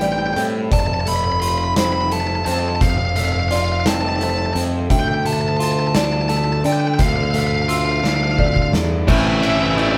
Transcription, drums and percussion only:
0.01 closed hi-hat
0.36 closed hi-hat
0.72 kick, closed hi-hat
1.07 closed hi-hat
1.42 closed hi-hat
1.76 snare, closed hi-hat
2.12 closed hi-hat
2.46 closed hi-hat
2.81 kick, closed hi-hat
3.16 closed hi-hat
3.51 closed hi-hat
3.86 snare, closed hi-hat
4.21 closed hi-hat
4.56 closed hi-hat
4.90 kick, closed hi-hat
5.26 closed hi-hat
5.60 closed hi-hat
5.95 snare, closed hi-hat
6.29 closed hi-hat
6.64 closed hi-hat
6.99 kick, closed hi-hat
7.34 closed hi-hat
7.69 closed hi-hat
8.04 snare
8.39 kick
8.56 kick
8.73 snare
9.08 kick, crash
9.43 ride
9.78 ride

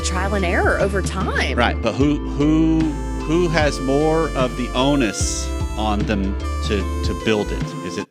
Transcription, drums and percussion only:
0.00 closed hi-hat
0.24 snare
0.39 closed hi-hat
0.64 kick
0.80 snare, closed hi-hat
1.04 snare, closed hi-hat
1.20 snare, closed hi-hat
1.60 closed hi-hat
2.00 kick, closed hi-hat
2.40 closed hi-hat
2.80 snare, closed hi-hat
3.20 closed hi-hat
3.60 kick, open hi-hat
4.01 closed hi-hat
4.24 closed hi-hat
4.39 snare, closed hi-hat
4.79 closed hi-hat
5.19 kick, closed hi-hat
5.44 closed hi-hat
5.60 kick, closed hi-hat
6.00 snare, closed hi-hat
6.24 closed hi-hat
6.40 closed hi-hat
6.65 snare
6.80 closed hi-hat
7.04 kick
7.20 closed hi-hat
7.60 snare, closed hi-hat
8.01 closed hi-hat

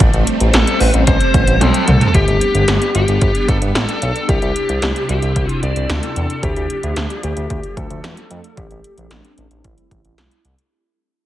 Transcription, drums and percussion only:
0.00 kick, closed hi-hat
0.14 closed hi-hat
0.27 closed hi-hat
0.40 closed hi-hat
0.54 snare, closed hi-hat
0.67 closed hi-hat
0.81 open hi-hat
0.94 closed hi-hat
1.07 kick, closed hi-hat
1.21 closed hi-hat
1.34 kick, closed hi-hat
1.48 closed hi-hat
1.61 closed hi-hat, high tom
1.74 closed hi-hat
1.88 closed hi-hat, mid tom
2.01 closed hi-hat, floor tom
2.15 kick, closed hi-hat
2.28 closed hi-hat
2.41 closed hi-hat
2.55 closed hi-hat
2.68 snare, closed hi-hat
2.82 closed hi-hat
2.95 closed hi-hat
3.08 closed hi-hat
3.21 kick, closed hi-hat
3.35 closed hi-hat
3.48 kick, closed hi-hat
3.62 closed hi-hat
3.75 snare, closed hi-hat
3.89 closed hi-hat
4.02 closed hi-hat
4.16 closed hi-hat
4.29 kick, closed hi-hat
4.42 closed hi-hat
4.56 closed hi-hat
4.69 closed hi-hat
4.82 snare, closed hi-hat
4.96 closed hi-hat
5.09 closed hi-hat
5.22 closed hi-hat
5.36 kick, closed hi-hat
5.49 closed hi-hat
5.63 closed hi-hat
5.76 closed hi-hat
5.90 snare, closed hi-hat
6.03 closed hi-hat
6.16 closed hi-hat
6.30 closed hi-hat
6.43 kick, closed hi-hat
6.56 closed hi-hat
6.70 closed hi-hat
6.83 closed hi-hat
6.96 snare, closed hi-hat
7.10 closed hi-hat
7.23 closed hi-hat
7.37 closed hi-hat
7.50 kick, closed hi-hat
7.63 closed hi-hat
7.77 kick, closed hi-hat
7.90 closed hi-hat
8.04 snare, closed hi-hat
8.17 closed hi-hat
8.31 closed hi-hat
8.44 closed hi-hat
8.57 kick, closed hi-hat
8.71 closed hi-hat
8.84 closed hi-hat
8.98 closed hi-hat
9.11 snare, closed hi-hat
9.25 closed hi-hat
9.38 closed hi-hat
9.51 closed hi-hat
9.64 kick, closed hi-hat
9.78 closed hi-hat
9.91 kick, closed hi-hat
10.05 closed hi-hat
10.18 snare, closed hi-hat
10.31 closed hi-hat
10.45 closed hi-hat
10.58 closed hi-hat

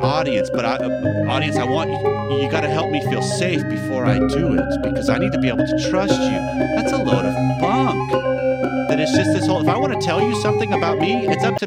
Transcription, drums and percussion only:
0.03 kendang high, kendang low
0.29 kendang slap
0.40 kendang slap
0.54 kendang high
0.80 kendang high
1.05 kendang low
1.31 kendang slap
1.55 kendang low
1.68 kendang slap
2.06 kendang high, kendang low
2.19 kendang slap
2.30 kendang low
2.55 kendang slap, kendang high
2.80 kendang high
2.93 kendang slap
3.05 kendang high, kendang low
4.06 kendang high, kendang low
4.32 kendang slap
4.45 kendang slap
4.58 kendang high
4.84 kendang high
5.09 kendang low
5.35 kendang slap
5.59 kendang low
5.72 kendang slap
6.11 kendang high, kendang low
6.36 kendang slap
6.49 kendang slap
6.61 kendang high
6.87 kendang high
7.13 kendang high, kendang low
7.37 kendang slap
7.62 kendang low
7.76 kendang slap
8.13 kendang high, kendang low
8.38 kendang slap
8.51 kendang slap
8.64 kendang high
8.89 kendang high
9.16 kendang low
9.41 kendang slap
9.67 kendang low
9.80 kendang slap
9.93 kendang high
10.19 kendang high, kendang low
10.33 kendang slap
10.46 kendang slap, kendang low
10.60 kendang slap
10.74 kendang high
11.01 kendang high
11.14 kendang slap
11.28 kendang high, kendang low

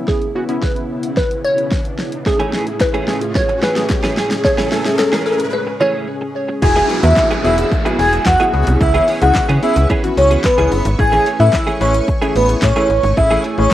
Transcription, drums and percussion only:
0.08 kick, snare
0.22 closed hi-hat
0.49 closed hi-hat
0.62 kick, snare
0.76 closed hi-hat
1.03 closed hi-hat
1.17 kick, snare
1.31 closed hi-hat
1.58 closed hi-hat
1.72 kick, snare
1.85 closed hi-hat
1.99 snare
2.12 closed hi-hat
2.26 kick, snare
2.40 closed hi-hat
2.53 snare
2.67 closed hi-hat
2.81 kick, snare, clap
2.94 closed hi-hat
3.08 snare
3.21 closed hi-hat
3.35 kick, snare
3.49 closed hi-hat
3.62 snare
3.76 snare, closed hi-hat
3.90 kick, snare, clap
4.03 snare, closed hi-hat
4.17 snare
4.31 snare, closed hi-hat
4.44 kick, snare
4.58 snare, closed hi-hat
4.71 snare, open hi-hat
4.85 snare, closed hi-hat
4.99 snare, clap
5.13 snare, closed hi-hat
5.26 open hi-hat
5.40 closed hi-hat
6.62 kick, crash, shaker
6.76 closed hi-hat, shaker
6.90 open hi-hat, shaker
7.03 closed hi-hat, shaker
7.16 kick, snare, clap, shaker
7.31 closed hi-hat, shaker
7.44 open hi-hat, shaker
7.58 closed hi-hat, shaker
7.71 kick, shaker
7.86 closed hi-hat, shaker
7.99 open hi-hat, shaker
8.13 closed hi-hat, shaker
8.26 kick, snare, clap, shaker
8.40 closed hi-hat, shaker
8.54 open hi-hat, shaker
8.67 closed hi-hat, shaker
8.81 kick, shaker
8.95 closed hi-hat, shaker
9.08 open hi-hat, shaker
9.21 closed hi-hat, shaker
9.34 kick, snare, clap, shaker
9.49 closed hi-hat, shaker
9.63 open hi-hat, shaker
9.76 closed hi-hat, shaker
9.90 kick, shaker
10.04 closed hi-hat, shaker
10.17 open hi-hat, shaker
10.31 closed hi-hat, shaker
10.44 kick, snare, clap, shaker
10.58 closed hi-hat, shaker
10.72 open hi-hat, shaker
10.85 closed hi-hat, shaker
10.99 kick, shaker
11.13 closed hi-hat, shaker
11.26 open hi-hat, shaker
11.40 closed hi-hat, shaker
11.53 kick, snare, clap, shaker
11.68 closed hi-hat, shaker
11.81 open hi-hat, shaker
11.94 closed hi-hat, shaker
12.08 kick, shaker
12.22 closed hi-hat, shaker
12.36 open hi-hat, shaker
12.49 closed hi-hat, shaker
12.62 kick, snare, clap, shaker
12.76 closed hi-hat, shaker
12.90 open hi-hat, shaker
13.03 closed hi-hat, shaker
13.17 kick, shaker
13.31 closed hi-hat, shaker
13.44 open hi-hat, shaker
13.58 closed hi-hat, shaker

